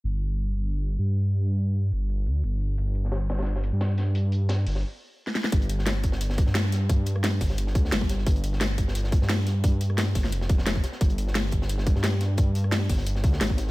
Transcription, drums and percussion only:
0.04 closed hi-hat
0.21 closed hi-hat
0.38 closed hi-hat
0.55 closed hi-hat
0.72 closed hi-hat
0.89 closed hi-hat
1.06 closed hi-hat
1.24 closed hi-hat
1.41 closed hi-hat
1.58 closed hi-hat
1.75 closed hi-hat
1.92 closed hi-hat
2.09 closed hi-hat
2.26 closed hi-hat
2.44 closed hi-hat
2.61 closed hi-hat
2.78 closed hi-hat
2.87 closed hi-hat
2.95 closed hi-hat
3.05 snare
3.12 snare, closed hi-hat
3.29 snare, closed hi-hat
3.38 snare, closed hi-hat
3.42 snare, closed hi-hat
3.46 closed hi-hat
3.56 snare
3.63 closed hi-hat
3.81 snare, closed hi-hat
3.97 snare, closed hi-hat
4.15 closed hi-hat
4.32 closed hi-hat
4.49 snare, closed hi-hat
4.67 snare, closed hi-hat, open hi-hat
4.75 snare
5.27 snare
5.35 snare
5.44 snare
5.52 kick, closed hi-hat
5.62 closed hi-hat
5.69 closed hi-hat
5.79 snare
5.87 snare, closed hi-hat
6.03 kick, closed hi-hat
6.12 snare
6.21 closed hi-hat
6.30 snare
6.38 kick, closed hi-hat
6.47 snare
6.54 snare, closed hi-hat
6.64 cross-stick
6.72 snare, closed hi-hat
6.89 kick, closed hi-hat
7.06 closed hi-hat
7.16 cross-stick
7.24 snare, closed hi-hat
7.41 kick, snare, open hi-hat
7.50 snare
7.58 closed hi-hat
7.67 snare
7.75 kick, closed hi-hat
7.85 snare
7.92 snare, closed hi-hat
8.01 kick, snare
8.09 snare, closed hi-hat
8.18 snare
8.26 kick, closed hi-hat
8.36 closed hi-hat
8.44 closed hi-hat
8.53 snare
8.61 snare, closed hi-hat
8.78 kick, closed hi-hat
8.88 snare
8.95 closed hi-hat
9.04 snare
9.12 kick, closed hi-hat
9.22 snare
9.29 snare, closed hi-hat
9.39 cross-stick
9.47 snare, closed hi-hat
9.64 kick, closed hi-hat
9.81 closed hi-hat
9.90 cross-stick
9.98 snare, closed hi-hat
10.15 kick, snare, open hi-hat
10.24 snare
10.32 closed hi-hat
10.41 snare
10.49 kick, closed hi-hat
10.58 snare
10.67 snare, closed hi-hat
10.76 kick, snare
10.83 snare, closed hi-hat
10.92 snare
11.01 kick, closed hi-hat
11.10 closed hi-hat
11.18 closed hi-hat
11.27 snare
11.35 snare, closed hi-hat
11.51 kick, closed hi-hat
11.62 snare
11.69 closed hi-hat
11.78 snare
11.87 kick, closed hi-hat
11.96 snare
12.03 snare, closed hi-hat
12.13 cross-stick
12.20 snare, closed hi-hat
12.37 kick, closed hi-hat
12.55 closed hi-hat
12.64 cross-stick
12.71 snare, closed hi-hat
12.89 kick, snare, open hi-hat
12.98 snare
13.07 closed hi-hat
13.16 snare
13.23 kick, closed hi-hat
13.33 snare
13.41 snare, closed hi-hat
13.50 kick, snare
13.57 snare, closed hi-hat

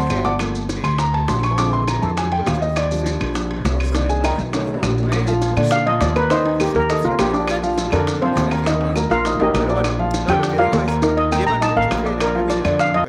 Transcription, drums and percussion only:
0.10 low bongo, high timbale, low timbale, claves, maracas
0.25 low bongo, maracas
0.39 high bongo, high timbale, claves, maracas
0.55 maracas
0.69 high bongo, high timbale, low timbale, maracas
0.84 high timbale, claves, maracas
0.98 high bongo, maracas
1.14 high timbale
1.28 high bongo, low bongo, low timbale, maracas
1.43 high timbale, claves, maracas
1.58 high bongo, high timbale, maracas
1.73 high bongo
1.88 high bongo, high timbale, low timbale, claves, maracas
2.03 high bongo, maracas
2.17 high bongo, high timbale, maracas
2.32 high bongo, high timbale
2.46 high bongo, low bongo, high timbale, low timbale, claves, maracas
2.62 maracas
2.76 high bongo, high timbale, claves, maracas
2.91 maracas
3.06 high bongo, high timbale, low timbale, maracas
3.21 high timbale, claves, maracas
3.35 high bongo, maracas
3.51 high timbale
3.65 high bongo, low bongo, low timbale, maracas
3.80 high timbale, claves, maracas
3.95 high bongo, high timbale, maracas
4.09 high bongo, maracas
4.24 high bongo, high timbale, low timbale, claves, maracas
4.39 high bongo, maracas
4.53 high bongo, high timbale, maracas
4.68 high bongo
4.74 low timbale
4.83 high bongo, low bongo, low timbale, claves, maracas
4.98 maracas
5.03 low timbale
5.12 high bongo, high timbale, claves, maracas
5.27 high bongo, maracas
5.42 high bongo, high timbale, low timbale, maracas
5.56 high bongo, high timbale, claves, maracas
5.71 high bongo, maracas
5.87 high timbale
6.01 high bongo, low bongo, high timbale, low timbale, maracas
6.16 high bongo, high timbale, claves, maracas
6.30 high bongo, maracas
6.45 high bongo, high timbale
6.60 high bongo, high timbale, low timbale, claves, maracas
6.75 high bongo, maracas
6.90 high bongo, high timbale, maracas
7.04 high bongo
7.19 high bongo, low bongo, high timbale, low timbale, claves, maracas
7.34 maracas
7.48 high bongo, high timbale, claves, maracas
7.62 high bongo, maracas
7.78 high bongo, high timbale, low timbale, maracas
7.92 high bongo, high timbale, claves, maracas
8.07 high bongo, maracas
8.22 high timbale
8.37 high bongo, low bongo, high timbale, low timbale, maracas
8.51 high bongo, high timbale, claves, maracas
8.66 high bongo, high timbale, maracas
8.81 high bongo, high timbale
8.96 high bongo, low timbale, claves, maracas
9.10 high bongo, maracas
9.25 high bongo, low timbale, maracas
9.40 high bongo, low timbale
9.54 high bongo, low bongo, low timbale, claves, maracas
9.69 low timbale, maracas
9.84 high bongo, high timbale, claves, maracas
9.99 high bongo
10.14 high bongo, high timbale, low timbale, maracas
10.29 high bongo, high timbale, claves, maracas
10.43 high bongo, maracas
10.58 high timbale
10.73 high bongo, low bongo, high timbale, low timbale, maracas
10.88 high bongo, high timbale, claves, maracas
11.02 high bongo, maracas
11.18 high bongo, high timbale
11.32 high bongo, high timbale, low timbale, claves, maracas
11.47 high bongo, maracas
11.62 high bongo, high timbale, maracas
11.77 high bongo
11.91 high bongo, low bongo, high timbale, low timbale, claves, maracas
12.06 maracas
12.21 high bongo, high timbale, claves, maracas
12.35 high bongo
12.50 high bongo, high timbale, low timbale, maracas
12.64 high bongo, high timbale, claves, maracas
12.79 high bongo, maracas
12.94 high timbale

